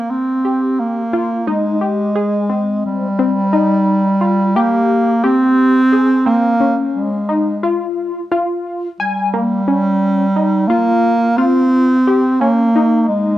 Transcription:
Already playing: A#3
0.10 C4
0.45 G4
0.80 A#3
1.13 F4
1.47 G#3 D#4
1.81 G4
2.16 G#4
2.49 C4
2.85 G3
3.19 C4
3.53 D#4
4.21 F4
4.56 A#3 G4
5.24 C4 G4
5.92 G#4
6.26 A#3 C4
6.61 C#4
6.94 G#3
7.29 D#4
7.63 F4
8.31 F4
9.00 G3 G#5
9.34 A#3
9.68 C#4
10.36 D#4
10.68 A#3 F4
11.37 C4 F4
12.07 G4
12.40 A#3 C#4
12.76 D#4
13.08 G#3

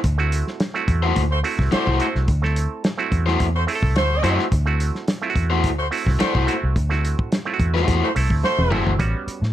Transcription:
0.04 D2, kick, closed hi-hat
0.18 A3 C4 E4 F#4
0.32 closed hi-hat
0.47 snare
0.60 snare, closed hi-hat
0.74 A3 C4 E4 F#4
0.88 E2, kick, closed hi-hat
1.03 A3 E4 F#4 C5
1.16 D2, kick, closed hi-hat
1.31 A3 F#4 C5
1.43 A3 C4 E4 F#4, open hi-hat
1.59 C2, kick, snare
1.71 A3 E4 F#4 C5 D5, snare, closed hi-hat
1.86 C2 A3 E4 F#4 C5, kick
2.00 A3 C4 E4 F#4, closed hi-hat
2.15 C2, snare
2.28 D2, kick, closed hi-hat
2.42 A3 C4 E4 A4, snare
2.56 closed hi-hat
2.84 snare, closed hi-hat
2.98 A3 C4 E4 F#4
3.12 E2, kick, closed hi-hat
3.26 A3 E4 F#4 C5, snare
3.40 E2, kick, closed hi-hat
3.55 A3 F#4 C5
3.67 A3 C4 E4 G#4, open hi-hat
3.75 A4
3.83 C2, kick
3.96 D2 A3 F#4 C5, snare, closed hi-hat
4.23 F#2 A3 C4 E4 F#4 C5, closed hi-hat
4.39 snare
4.52 D2, kick, closed hi-hat
4.66 A3 C4 E4 F#4
4.80 closed hi-hat
4.95 snare
5.08 snare, closed hi-hat
5.22 A3 C4 E4 F4
5.30 F#4
5.36 E2, kick, closed hi-hat
5.50 A3 E4 F#4 C5
5.64 D2, kick, closed hi-hat
5.79 A3 F#4 C5
5.91 A3 C4 E4 F#4, open hi-hat
6.07 C2, kick, snare
6.19 A3 E4 F#4 C5 D5, snare, closed hi-hat
6.33 C2 A3 E4 F#4 C5, kick
6.46 A3 C4 E4 F#4, closed hi-hat
6.63 C2
6.76 D2, kick, closed hi-hat
6.89 A3 C4 E4 F#4, snare
7.05 closed hi-hat
7.19 kick
7.32 snare, closed hi-hat
7.45 A3 C4 E4 F4
7.54 F#4
7.60 E2, kick, closed hi-hat
7.74 A3 E4 F#4 C5, snare
7.86 E2 A3 E4 F#4 C5, kick, closed hi-hat
8.03 A3 F#4 C5
8.15 C2 A3 C4 E4 A4, open hi-hat
8.30 D2, kick
8.44 A3 F#4 C5, snare
8.58 E1, high tom
8.71 F#1 A3 C4 E4 F#4 C5, mid tom
8.87 G1, floor tom
8.99 A1 G3 B3 C#4 F#4, kick, closed hi-hat
9.27 muted fingered electric bass stroke, closed hi-hat
9.42 A2, snare

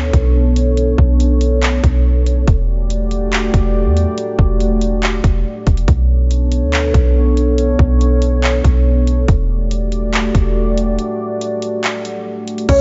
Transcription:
Already playing: D2 B3 D4 A4 C#5
0.13 B1, kick, closed hi-hat
0.56 closed hi-hat
0.77 closed hi-hat
0.98 B1, kick
1.20 closed hi-hat
1.41 closed hi-hat
1.63 clap, closed hi-hat
1.84 B1, kick, closed hi-hat
2.26 closed hi-hat
2.47 E1 A3 F#4 G4 D5, kick, closed hi-hat
2.90 closed hi-hat
3.11 closed hi-hat
3.33 clap, closed hi-hat
3.54 E1, kick, closed hi-hat
3.86 E2
3.97 closed hi-hat
4.18 closed hi-hat
4.39 E1, kick
4.60 closed hi-hat
4.81 closed hi-hat
5.03 clap, closed hi-hat
5.24 E1, kick, closed hi-hat
5.67 E1, kick, closed hi-hat
5.77 closed hi-hat
5.88 B1 B3 D4 A4 C#5, kick, closed hi-hat
6.31 closed hi-hat
6.52 closed hi-hat
6.62 D2
6.73 clap, closed hi-hat
6.94 B1, kick, closed hi-hat
7.37 closed hi-hat
7.58 closed hi-hat
7.79 B1, kick
8.01 closed hi-hat
8.22 closed hi-hat
8.43 clap, closed hi-hat
8.64 B1, kick, closed hi-hat
9.07 closed hi-hat
9.28 E1 A3 F#4 G4 D5, kick, closed hi-hat
9.71 closed hi-hat
9.92 closed hi-hat
10.14 clap, closed hi-hat
10.35 E1, kick, closed hi-hat
10.78 closed hi-hat
10.99 closed hi-hat
11.41 closed hi-hat
11.62 closed hi-hat
11.84 clap, closed hi-hat
12.05 closed hi-hat
12.48 closed hi-hat
12.58 closed hi-hat
12.69 B1 D3 A3 B3 C#4 F#4 C#5, kick, closed hi-hat, crash

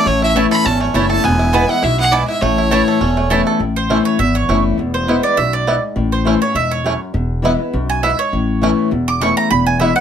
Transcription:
Already playing: E4 A4
0.06 A1 A2 A3 C#5
0.22 E4 E5
0.35 E3 A3 C#4 E4 C#5 A5
0.51 A4 B5
0.65 G#1 E2 C#4 A5
0.81 A3 C#5
0.94 F#1 E3 A3 C#4 E4 C#5 E5 A5
1.10 A4 A5
1.24 E1 E2 B3 G#5
1.39 E4
1.53 E3 G#3 B3 E4 B4 G#5
1.69 E4 F#5
1.83 B1 F#2 E4 E5
1.99 B3 F#5
2.12 G#2 B3 E4 B4 D5 G#5
2.28 E4 E5
2.41 A1 A2 A3 C#5
2.58 E4
2.70 E3 A3 C#4 E4 C#5 A5
2.88 A4
3.00 E1 E2 C#4
3.17 A3
3.30 E3 A3 C#4 E4 C#5 A5
3.47 A4
3.59 A1 A2
3.76 C5
3.89 E3 A3 C#4 E4
4.05 C#5
4.19 G#1 E2 E5
4.35 C#5
4.48 F#1 E3 A3 C#4 E4
4.78 E1 E2
4.94 C5
5.07 E3 G#3 B3 E4
5.23 D5
5.37 B1 F#2 E5
5.53 D5
5.67 G#2 B3 E4
5.96 A1 A2
6.12 C5
6.25 E3 A3 C#4 E4
6.40 C#4 E4 C#5
6.55 E1 G#2 E5
6.71 C#5
6.84 F#2 A3 C#4 E4
7.14 E1 E2
7.42 E3 G#3 B3 E4
7.59 B3 E4
7.73 B1 F#2
7.90 G#5
8.03 G#2 B3 E4 E5
8.19 C#5
8.33 A1 A2
8.61 E3 A3 C#4 E4
8.91 E1 E2
9.08 D6
9.21 E3 A3 C#4 E4 C#6
9.37 A#5
9.50 E1 E2 B5
9.66 G#5
9.80 E3 G#3 B3 E4 E5
9.96 E4 F#5

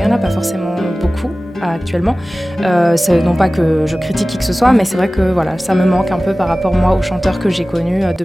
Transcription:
Already playing: C5 D5 E5
0.00 G2 G3 A#3 D4 E4 A#4
0.26 G2 E4
0.77 G#3 D4 G4
1.02 D2 D3
1.55 G#3 D4 G4
1.81 F2
2.06 F2 D3
2.32 F2 C#5
2.57 G#3 D4 G4
2.85 D5
3.09 D#2 D#3 A#3 C4 G4 D#5
3.37 C#5
3.88 A#1 D#5
4.13 A#1 A#2 A#3 C4 G4
4.39 A#1
4.65 D#2 G3 C#4 F4
4.90 A3 C4 F#4 C5
5.17 D2 D3
5.44 C#5
5.69 A3 C4 F#4 D5
5.94 A1 C#5
6.20 A1 A2
6.47 D1 D5
6.72 F#1 A3 C4 F#4
6.98 A1
7.23 A#1 A#3 D4 A4 C5, kick, cross-stick, closed hi-hat
7.49 C#5, closed hi-hat
7.75 closed hi-hat
8.01 F2 D5, closed hi-hat

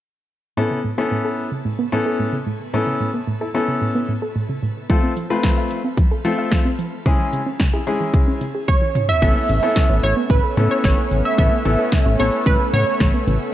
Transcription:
0.57 A2 B3 C#4 E4 A4
0.71 C#3
0.84 A2
0.98 B3 C#4 E4 A4
1.11 A2
1.25 A4
1.52 C#3
1.65 A2
1.79 B3
1.92 A2 B3 C#4 E4 A4
2.06 A4
2.19 A2
2.33 C#3
2.46 A2
2.73 A2 B3 C#4 E4 A4
2.87 C#3
3.00 A2
3.14 B3
3.27 A2
3.41 E4 A4
3.54 B3 C#4 E4 A4
3.68 C#3
3.82 A2
3.95 B3
4.09 A2
4.22 A4
4.36 A2
4.49 C#3
4.63 A2
4.90 F3 A3 C4 F4 A4, kick, closed hi-hat
5.03 C4
5.17 F3, closed hi-hat
5.30 A3 C4 F4 A4 B4
5.43 F3, kick, snare, closed hi-hat
5.57 F5
5.71 closed hi-hat
5.84 C4
5.97 F3, kick, closed hi-hat
6.11 A4
6.25 F3 A3 C4 F4 A4, closed hi-hat
6.38 F5
6.52 F3, kick, snare, closed hi-hat
6.65 C4
6.79 F3, closed hi-hat
7.06 C#3 G#3 C#4 E4 G#4, kick, closed hi-hat
7.19 E3
7.33 C#3, closed hi-hat
7.46 C#4
7.60 C#3, kick, snare, closed hi-hat
7.73 E4 G#4
7.87 G#3 C#4 E4 G#4, closed hi-hat
8.00 E3
8.14 C#3, kick, closed hi-hat
8.28 C#4
8.41 C#3, closed hi-hat
8.55 G#4
8.68 C#3 C#5, kick, closed hi-hat, high tom
8.82 E3
8.95 C#3, closed hi-hat, mid tom
9.09 E5, floor tom
9.22 A1 C#3 A3 B3 C#4 E4 A4 E5, kick, closed hi-hat, crash
9.36 B3
9.49 A1 C#3, closed hi-hat
9.63 B3 C#4 E4 A4
9.76 C#3, kick, snare, closed hi-hat
9.90 A1 C#5
10.03 A1 C#5, closed hi-hat
10.17 B3
10.30 A1 C#3 B4, kick, closed hi-hat
10.44 A4
10.57 A2 C#3 B3 C#4 E4 A4, closed hi-hat
10.71 C#5
10.84 A1 C#3 C#5, kick, snare, closed hi-hat
10.98 B3
11.11 A1 C#3, closed hi-hat
11.25 E5
11.38 A1 C#3 B3 C#4 E4 A4 E5, kick, closed hi-hat
11.52 B3
11.65 A1 C#3 B3 C#4 E4 A4, closed hi-hat
11.79 A4
11.92 C#3, kick, snare, closed hi-hat
12.06 A1 C#5
12.19 A1 B3 C#4 E4 A4 C#5, closed hi-hat
12.33 B3
12.46 A1 C#3 B4, kick, closed hi-hat
12.60 A4
12.73 A2 C#3 C#5, closed hi-hat
12.87 C#5
13.00 A1 C#3, kick, snare, closed hi-hat
13.14 B3
13.27 A1 C#3, closed hi-hat

